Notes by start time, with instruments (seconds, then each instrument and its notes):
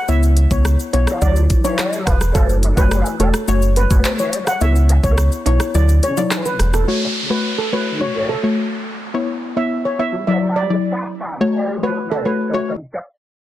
0.08 sub bass C#2, synth pluck B3 E4 C#5, steel pan E5, shaker
0.23 shaker
0.37 closed hi-hat, shaker
0.51 sub bass C#2, synth pluck B3 E4 C#5, steel pan C#5, kick, shaker
0.65 cross-stick, shaker
0.79 shaker
0.93 sub bass B1, synth pluck B3 E4 C#5, steel pan C#5, closed hi-hat, high timbale, shaker
1.07 cross-stick, shaker
1.22 sub bass D2, synth pluck F#3 E4 D5, steel pan D5, kick, shaker
1.36 shaker
1.50 kick, closed hi-hat, shaker
1.64 synth pluck F#3 E4 D5, steel pan C#5, high timbale, shaker
1.78 cross-stick, clap, shaker
1.93 shaker
2.07 sub bass E1, steel pan B4, kick, cross-stick, closed hi-hat, shaker
2.21 cross-stick, shaker
2.35 sub bass F#1, synth pluck A3 F#4 C#5, steel pan A4, kick, shaker
2.49 shaker
2.63 closed hi-hat, shaker
2.77 sub bass F#1, synth pluck A3 F#4 C#5, steel pan B4, kick, shaker
2.91 cross-stick, shaker
3.06 shaker
3.19 sub bass E1, synth pluck A3 F#4 C#5, steel pan A4, closed hi-hat, shaker
3.34 cross-stick, shaker
3.48 sub bass F#1, synth pluck A3 F#4 C#5, steel pan C#5, shaker
3.62 shaker
3.76 steel pan B4, closed hi-hat, shaker
3.90 sub bass F#1, synth pluck A3 F#4 C#5, kick, shaker
4.05 clap, shaker
4.19 steel pan C#5, shaker
4.33 closed hi-hat, shaker
4.47 steel pan F#5, cross-stick, shaker
4.61 sub bass C#2, synth pluck B3 E4 C#5, steel pan E5, shaker
4.76 shaker
4.89 closed hi-hat, shaker
5.04 sub bass C#2, synth pluck B3 E4 C#5, steel pan C#5, kick, shaker
5.18 cross-stick, shaker
5.32 shaker
5.46 sub bass B1, synth pluck B3 E4 C#5, steel pan C#5, closed hi-hat, high timbale, shaker
5.60 cross-stick, shaker
5.74 sub bass D2, synth pluck F#3 E4 D5, steel pan D5, shaker
5.89 shaker
6.03 steel pan C#5, closed hi-hat, shaker
6.17 synth pluck F#3 E4 D5, high timbale, shaker
6.31 cross-stick, clap, high timbale, shaker
6.45 steel pan B4, shaker
6.59 sub bass E1, cross-stick, closed hi-hat, shaker
6.73 steel pan A4, cross-stick, shaker
6.87 synth pluck A3 F#4 C#5, downlifter
7.30 synth pluck A3 F#4 C#5, steel pan B4
7.58 steel pan A4
7.72 synth pluck A3 F#4 C#5, steel pan B4
8.01 synth pluck A3 F#4 C#5, steel pan C#5
8.29 steel pan A4
8.43 synth pluck A3 F#4 C#5
9.14 synth pluck B3 E4 C#5
9.56 synth pluck B3 E4 C#5, steel pan E5
9.85 steel pan C#5
9.99 synth pluck B3 E4 C#5, steel pan E5
10.27 synth pluck F#3 E4 D5, steel pan E5
10.56 steel pan D5
10.70 synth pluck F#3 E4 D5
11.41 synth pluck A3 F#4 C#5
11.83 synth pluck A3 F#4 C#5, steel pan B4
12.12 steel pan A4
12.25 synth pluck A3 F#4 C#5, steel pan B4
12.54 synth pluck A3 F#4 C#5, steel pan C#5